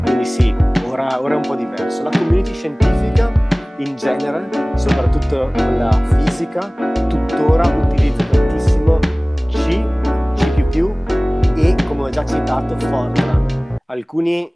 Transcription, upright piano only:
X:1
M:4/4
L:1/16
Q:"Swing 16ths" 1/4=87
K:F#phr
V:1 name="Upright piano"
[^A,CEF]2 z [A,CEF]3 z [A,CEF]2 z [A,CEF]2 [A,D^DG]3 z | [A,CDF]6 z [A,CDF]2 z [A,CDF]2 [^G,B,^D^E]3 z | [^A,CEF]2 z [A,CEF]3 z [A,CEF]2 z [A,CEF]2 [=A,CDF]3 z | [A,CDF]6 z [A,CDE]2 z [A,CDF]2 [^G,B,^D^E]3 z |
[^A,CEF]2 z [G,A,CEF]3 z [A,CEF]2 z [A,CEF]2 [_B,D_EG]3 z |]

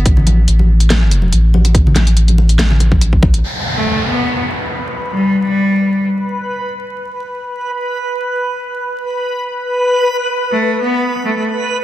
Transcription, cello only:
X:1
M:4/4
L:1/16
Q:"Swing 16ths" 1/4=142
K:Bphr
V:1 name="Cello"
z16 | z16 | z3 A,3 B,3 z6 z | G,3 G,6 z6 z |
z16 | z16 | z3 A,3 B,3 z A, A, z4 |]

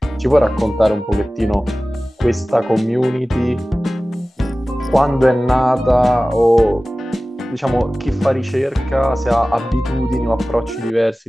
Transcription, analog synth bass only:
X:1
M:4/4
L:1/16
Q:1/4=110
K:Cm
V:1 name="Analog synth bass" clef=bass
C,,8 C,, z C,, C,,4- C,, | F,,2 z6 F,,3 F,4- F, | =A,,,8 A,,, z A,,, A,,,4- A,,, | G,,,2 z6 G,,,3 G,,4- G,, |
C,,6- C,, B,,,8- B,,, |]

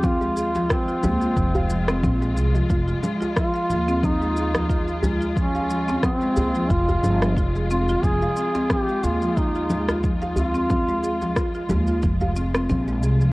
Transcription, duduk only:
X:1
M:4/4
L:1/8
Q:"Swing 16ths" 1/4=90
K:Fm
V:1 name="Duduk"
F2 C4 z2 | z2 F2 E3 z | D2 C2 F2 z F | A2 G F E2 z F- |
F3 z4 z |]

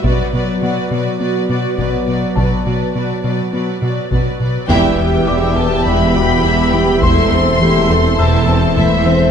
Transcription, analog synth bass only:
X:1
M:4/4
L:1/8
Q:1/4=103
K:Em
V:1 name="Analog synth bass" clef=bass
B,, B,, B,, B,, B, B,, B,, B,, | B,, B,, B,, B,, B, B,, B,, B,, | E,, E,, E, E,, E,, E,, E,, E, | E,, E,, E, E,, E,, E,, E,, E, |]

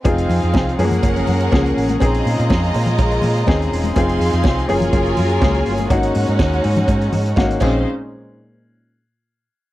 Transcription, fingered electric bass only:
X:1
M:4/4
L:1/16
Q:1/4=123
K:Bbm
V:1 name="Fingered electric bass" clef=bass
F,,,2 F,, F,, C,,2 G,,2 G,,,2 G,,2 D,,2 =A,,,2 | B,,,2 B,, B,, F,,2 B,,2 B,,,2 B,,2 E,,2 =E,,,2 | F,,,2 F,, F,, C,,2 G,,,2 G,,,2 G,,2 D,,2 =G,,,2 | A,,,2 A,, A,, E,,2 A,,2 A,,2 A,,2 A,,,2 B,,,2 |
z16 |]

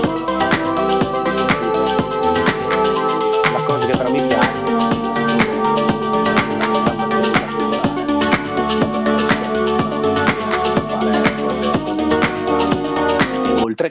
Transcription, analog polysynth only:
X:1
M:4/4
L:1/16
Q:1/4=123
K:Gm
V:1 name="Analog polysynth"
z3 [=E,CG]6- [E,CG] [E,CG]6- | [=E,CG]3 [E,CG]6- [E,CG] z6 | z3 [D,B,G]6- [D,B,G] [B,,D,G]6- | [B,,D,G]3 [B,,D,G]6- [B,,D,G] [B,,D,G]6 |
z3 [D,A,^F]6- [D,A,F] [D,A,F]6- | [D,A,^F]3 [D,A,F]6- [D,A,F] z [D,A,F]4- [D,A,F] | z3 [E,B,_G]6- [E,B,G] [E,B,G]6 |]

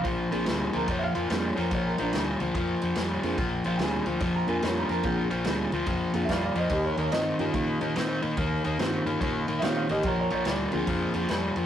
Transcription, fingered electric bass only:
X:1
M:4/4
L:1/8
Q:"Swing" 1/4=144
K:Bbmix
V:1 name="Fingered electric bass" clef=bass
B,,, B,,, D,, D,, F,, F,, F,, F,, | B,,, B,,, D,, D,, F,, F,, F,, F,, | B,,, B,,, D,, D,, F,, F,, F,, F,, | B,,, B,,, D,, D,, F,, F,, F,, F,, |
E,, E,, z G,, B,, B,, B,, B,, | E,, E,, G,, G,, B,, B,, B,, =A,,, | B,,, B,,, D,, D,, F,, F,, F,, F,, |]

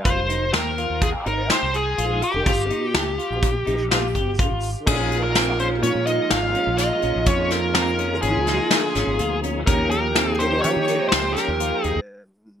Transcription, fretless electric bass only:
X:1
M:5/4
L:1/16
Q:1/4=125
K:Bbdor
V:1 name="Fretless electric bass" clef=bass
F,,,4 E,,3 E,,2 z A,,,2 z C,,3 B,,,2 z F,,, | G,,,2 z2 D,,2 z B,,,3 B,,,4 G,,,3 A,,,2 z | B,,,8 B,, B,,2 z A,,,2 z B,,,2 z B,,, B,,, | F,,8 A,,, D,,2 z3 A,,, A,,, =D,,4 |
E,,8 E, E,2 z D,,2 z E,,2 z E,, E,, |]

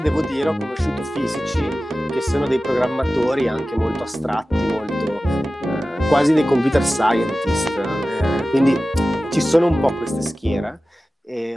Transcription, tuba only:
X:1
M:2/4
L:1/8
Q:1/4=162
K:Ab
V:1 name="Tuba" clef=bass
A,,,2 A,,2 | D,,2 B,,, A,,, | A,,,2 E,,2 | D,,2 A,,,2 |
A,,,2 E,,2 | A,,,2 E,,2 | A,,,2 E,,2 | D,,2 A,,,2 |
A,,,2 C,,2 | D,,2 B,,,2 | A,,,2 C,,2 | D,,2 B,,,2 |
A,,,2 E,,2 | A,,,2 E,,2 | A,,, z3 |]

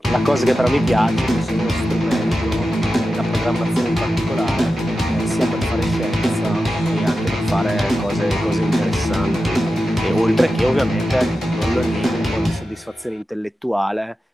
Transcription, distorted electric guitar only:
X:1
M:4/4
L:1/16
Q:1/4=145
K:Am
V:1 name="Distorted electric guitar" clef=bass
[A,,E,] [A,,E,] [A,,E,] [A,,E,] z [A,,E,] [_B,,F,] [A,,E,] [A,,E,] [A,,E,] [A,,E,] [C,G,] [A,,E,] z [A,,E,] [A,,E,] | [^D,_B,] [A,,E,] [A,,E,] [A,,E,] [A,,E,] [A,,E,] [=D,A,] [A,,E,] [A,,E,] [A,,E,] [A,,E,] [A,,E,] [A,,E,] [A,,E,] [A,,E,] [A,,E,] | [A,,E,] [A,,E,] [A,,E,] [A,,E,] z [A,,E,] [_B,,F,] [A,,E,] [A,,E,] [A,,E,] [A,,E,] [C,G,] [A,,E,] z [A,,E,] [A,,E,] | [^D,_B,] [A,,E,] [A,,E,] [A,,E,] [A,,E,] [A,,E,] [=D,A,] [A,,E,] [A,,E,] [A,,E,] [A,,E,] [A,,E,] [A,,E,] [A,,E,] [A,,E,] [A,,E,] |
[A,,E,] [A,,E,] [A,,E,] [A,,E,] z [A,,E,] [_B,,F,] [A,,E,] [A,,E,] [A,,E,] [A,,E,] [C,G,] [A,,E,] z [A,,E,] [A,,E,] | [^D,_B,] [A,,E,] [A,,E,] [A,,E,] [A,,E,] [A,,E,] [=D,A,] [A,,E,] [A,,E,] [A,,E,] [A,,E,] [A,,E,] [A,,E,] [A,,E,] [A,,E,] [A,,E,] | [A,,E,] [A,,E,] [A,,E,] [A,,E,] z [A,,E,] [_B,,F,] [A,,E,] [A,,E,] [A,,E,] [A,,E,] [C,G,] [A,,E,] z [A,,E,] [A,,E,] | [^D,_B,] [A,,E,] [A,,E,] [A,,E,] [A,,E,] [A,,E,] [=D,A,] [A,,E,] z8 |]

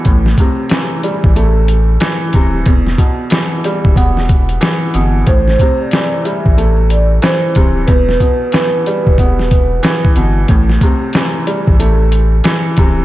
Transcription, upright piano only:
X:1
M:4/4
L:1/8
Q:"Swing 16ths" 1/4=92
K:Ador
V:1 name="Upright piano" clef=bass
A,, C, E, G, A,2 E, C, | E,, B,, E, G, B,2 E, B,, | A,, C, E, G, A,2 E, C, | E,, B,, E, G, B,2 E, B,, |
A,, C, E, G, A,2 E, C, |]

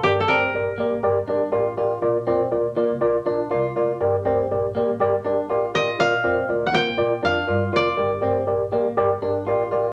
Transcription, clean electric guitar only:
X:1
M:4/4
L:1/8
Q:1/4=121
K:Gm
V:1 name="Clean electric guitar"
z C z B, z D F F | z C z B, z D F F | z C z B, z D F F | z C z B, z D F F |
z C z B, z D F F |]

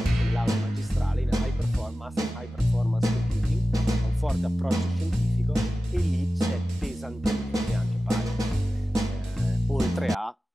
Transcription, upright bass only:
X:1
M:4/4
L:1/8
Q:"Swing" 1/4=142
K:Eb
V:1 name="Upright bass" clef=bass
B,,,2 A,,,2 F,,,3 B,, | E,,4 B,,,3 A,,, | B,,,4 F,,4 | B,,,2 =A,,,2 F,,4 |
E,,2 _D,,2 B,,,4 | G,,,4 B,,,2 F,,2 |]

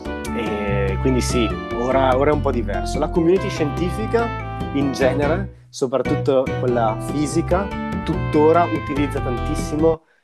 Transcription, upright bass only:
X:1
M:4/4
L:1/16
Q:1/4=145
K:Em
V:1 name="Upright bass" clef=bass
D,,2 D,,4 C,,8 z2 | G,,,2 G,,,4 =F,,,8 z2 | C,,2 C,,4 A,,,8 z2 | B,,,2 B,,,2 z6 B,,,2 z2 B,,,2 |
E,,,4- E,,, D,, C,,2 D,,2 D,,3 D,, B,,,2 | A,,,4- A,,, F,,, A,,,2 E,,,2 E,,,3 E,,, E,,,2 |]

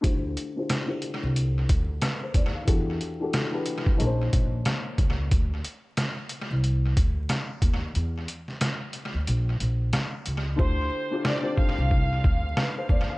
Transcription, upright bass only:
X:1
M:4/4
L:1/16
Q:"Swing 16ths" 1/4=91
K:C
V:1 name="Upright bass" clef=bass
D,,2 z4 z C,,3 D,,2 z2 _E,,2 | E,,2 z4 z D,, _B,,,2 B,,,2 z2 _D,,2 | D,,2 z4 z C,,3 D,,2 z2 _E,,2 | E,,2 z4 z D,, _B,,,2 B,,,2 z2 _D,,2 |
D,,2 z4 z C,,3 D,,2 z2 _E,,2 |]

